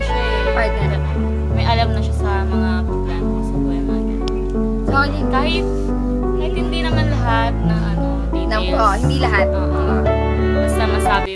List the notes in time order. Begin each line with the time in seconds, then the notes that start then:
Already playing: A1 A3 A4 C#5 E5
0.09 B4 A5
0.26 A4
0.44 A4 C#5
0.63 E5
0.81 D2
1.16 A3
1.50 A2
1.85 A3
2.19 F#4
2.53 A3
2.87 F#1 F#2
3.21 A3
3.55 C#3
3.88 A3
4.21 F#4
4.55 A3
4.87 G1 G2
5.21 B3
5.54 G3
5.88 B3
6.23 F#4
6.57 B3
6.91 A1 A2
7.28 C#4
7.63 E3
7.97 C#4
8.33 E4
8.68 C#4
9.02 D2 D4
9.20 F#4 A4
9.37 A3 D5
9.54 D4 D5
9.72 F#4
9.88 A3 A4
10.05 A2 D4 A4 E5
10.21 F#4 A4
10.39 A3 F#4
10.56 D4 D5
10.72 F#4 G4
10.89 A3
11.04 F#1 F#2 F#4 A4 F#5
11.22 F#4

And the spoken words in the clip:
siya eh. Partner. May alam na siya sa mga problema ko sa buhay mga ganun. Sa akin, hindi. Kahit, kahit hindi naman lahat ng ano, Ng, details. oh, hindi lahat. Oo. Oo. Basta masabi